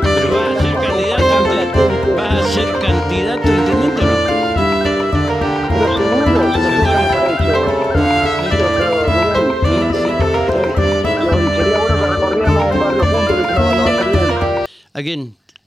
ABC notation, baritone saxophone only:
X:1
M:4/4
L:1/8
Q:"Swing" 1/4=213
K:Gdor
V:1 name="Baritone saxophone" clef=bass
G,,4 D, z3 | F,,4 C, C,3 | G,,4 D, D,3 | D,4 A,,2 A,,2 |
G,,4 D,2 D,2 | A,,4 E,,2 E,,2 | C,4 G,,2 C,2 | D,4 A,,2 A,,2 |
A,,4 E,,2 E,,2 | C,4 G,,2 _A,,2 | G,,4 D,2 _E,,2 | z8 |
z8 |]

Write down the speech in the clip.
Pero vas a ser candidato, vas a ser candidato a intendente o no? Pero seguro, si no estamos para eso. Pero, Rubén. Sí, sí, está eh, bien. sería bueno que recorriéramos un barrio juntos, que eso no, va a ser bien. ¿A quién?